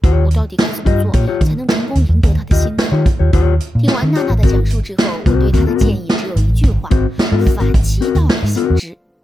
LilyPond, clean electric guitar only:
\new Staff \with { instrumentName = "Clean electric guitar" } { \time 4/4 \key ees \mixolydian \tempo 4 = 109 <f' g' des''>16 r4 r16 <f' g' ees''>16 r16 <f' g' des''>16 <f' g' des''>16 r4. | r8 <f' g' ees''>16 r8 <f' g' des''>16 r16 <f' g' des''>16 <f' g' des''>16 r4 r16 <f' g' des''>16 r16 | <c' ges' bes'>16 r4 r16 <c' ges' c''>16 r16 <c' ges' bes'>16 <c' ges' bes'>16 r4. | r8 <c' ges' c''>16 r8 <c' ges' bes'>16 r16 <c' ges' bes'>16 r8 <c' ges' bes'>16 r8. <c' ges' bes'>16 r16 | }